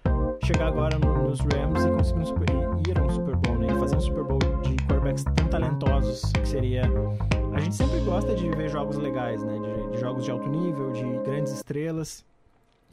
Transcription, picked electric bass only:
\new Staff \with { instrumentName = "Picked electric bass" } { \clef bass \time 4/4 \key bes \dorian \tempo 4 = 124 c,8 r16 c,8. c,8. c8 c,8. f,8 | f,8 r16 f,8. f,8. f8 f,8. des,8 | des,8 r16 des,8. des,8. des8 des,8. des8 | aes,,8 r16 aes,,8. aes,,8. aes,8 aes,,8. aes,8 |
bes,,1~ | bes,,1 | }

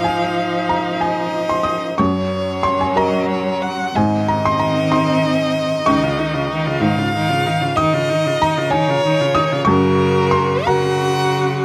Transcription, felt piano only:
<<
  \new Staff \with { instrumentName = "Felt piano" } { \time 6/8 \key des \major \tempo 4. = 62 aes''4 bes''8 aes''8. c'''16 ees'''8 | des'''4 c'''16 aes''16 bes''4. | aes''8 bes''16 c'''16 bes''8 c'''8 r4 | des'''2. |
ees'''4 bes''8 aes''4 ees'''8 | des'''4 c'''8 bes''4. | }
  \new Staff \with { instrumentName = "Felt piano" } { \clef bass \time 6/8 \key des \major aes,2. | ges,4. <ges' bes'>4. | aes,4. <ees' ees''>4. | des,4. aes,4.~ |
aes,2. | ges,4. <ges' bes'>4. | }
>>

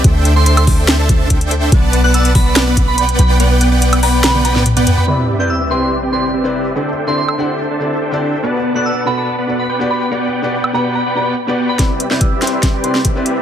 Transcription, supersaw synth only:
\new Staff \with { instrumentName = "Supersaw synth" } { \time 4/4 \key c \lydian \tempo 4 = 143 <d' a' c'' e'' g''>8. <d' a' c'' e'' g''>8. <d' a' c'' e'' g''>8. <d' a' c'' e'' a''>8. <d' a' c'' e'' g''>4 | <b b' d'' fis'' a''>8. <b b' d'' fis'' a''>8. <b b' d'' fis'' a''>8. <b b' d'' fis'' b''>8. <b b' d'' fis'' g''>4 | <b b' d'' fis'' g''>8. <b b' d'' fis'' g''>8. <b b' d'' fis'' g''>8. <b b' d'' fis'' g''>8. r16 <b b' d'' fis'' g''>8. | <c' g' b' d'' e''>8. <c' g' b' d'' e''>8. <c' g' b' d'' e''>8. <c' g' b' d'' g''>8. <c' g' b' d'' e''>4 |
<d' a' c'' e'' g''>8. <d' a' c'' e'' g''>8. <d' a' c'' e'' g''>8. <d' a' c'' e'' a''>8. <d' a' c'' e'' g''>4 | <b b' d'' fis'' a''>8. <b b' d'' fis'' a''>8. <b b' d'' fis'' a''>8. <b b' d'' fis'' b''>8. <b b' d'' fis'' g''>4 | <b b' d'' fis'' g''>8. <b b' d'' fis'' g''>8. <b b' d'' fis'' g''>8. <b b' d'' fis'' g''>8. r16 <b b' d'' fis'' g''>8. | <c' g' b' d'' e''>8. <c' g' b' d'' e''>8. <c' g' b' d'' e''>8. <c' g' b' d'' g''>8. <c' g' b' d'' e''>4 | }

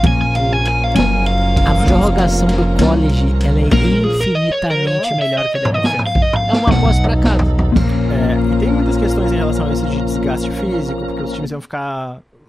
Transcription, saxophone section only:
\new Staff \with { instrumentName = "Saxophone section" } { \time 12/8 \key bes \minor \tempo 4. = 60 << { r1. | f'4 r2. r8 dis'4. | <bes des' f'>1. | } \\ { <bes des' f'>1.~ | <bes des' f'>4 r2. r8 <a b>4. | r1. | } >> }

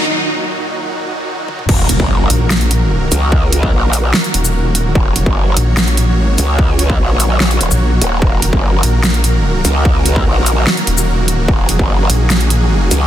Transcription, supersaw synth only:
\new Staff \with { instrumentName = "Supersaw synth" } { \time 4/4 \key ees \minor \tempo 4 = 147 << { ges'1 | r1 | r1 | des''1~ |
des''1 | bes'1~ | bes'1 | aes'1 | } \\ { <bes, ees ges ees'>1 | <ees ges bes ges'>1~ | <ees ges bes ges'>1~ | <ees ges bes ges'>1~ |
<ees ges bes ges'>1~ | <ees ges bes ges'>1~ | <ees ges bes ges'>1~ | <ees ges bes ges'>1 | } >> }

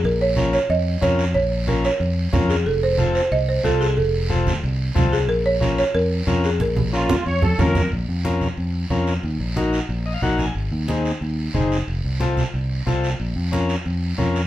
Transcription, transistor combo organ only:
\new Staff \with { instrumentName = "Transistor combo organ" } { \time 4/4 \key bes \minor \tempo 4 = 182 r4 <des' f' bes'>8 r4. <des' f' bes'>8 r8 | r4 <des' f' bes'>8 r4. <des' f' bes'>8 r8 | r4 <c' f' a'>8 r4. <c' f' a'>8 r8 | r4 <c' f' a'>8 r4. <c' f' a'>8 r8 |
r4 <des' f' bes'>8 r4. <des' f' bes'>8 r8 | r4 <des' f' bes'>8 r4. <des' f' bes'>8 r8 | r4 <des' f' bes'>8 r4. <des' f' bes'>8 r8 | r4 <ees' ges' bes'>8 r4 ees''16 f''16 <ees' ges' bes' ges''>8 aes''8 |
r4 <c' ees' aes'>8 r4. <c' ees' aes'>8 r8 | r4 <c' f' a'>8 r4. <c' f' a'>8 r8 | r4 <des' f' bes'>8 r4. <des' f' bes'>8 r8 | }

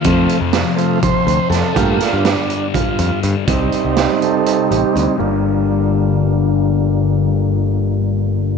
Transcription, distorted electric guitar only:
\new Staff \with { instrumentName = "Distorted electric guitar" } { \clef bass \time 7/8 \key g \minor \tempo 4 = 122 <f, c f>2.~ <f, c f>8 | <g, d g>2.~ <g, d g>8 | <c g c'>2.~ <c g c'>8 | <g, d g>2.~ <g, d g>8~ |
<g, d g>2.~ <g, d g>8 | }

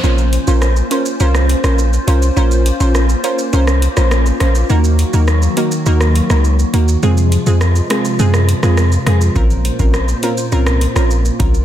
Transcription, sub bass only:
\new Staff \with { instrumentName = "Sub bass" } { \clef bass \time 4/4 \key bes \minor \tempo 4 = 103 bes,,8. bes,,8. r8 c,8. bes,,8. c,8 | bes,,8. bes,,8. r8 c,8. bes,,8. bes,,8 | ees,8. ees,8. r8 ees,8. des,8. ees,8 | f,8. f,8. r8 ges,8. f,8. f,8 |
bes,,8. bes,,8. r8 c,8. bes,,8. c,8 | }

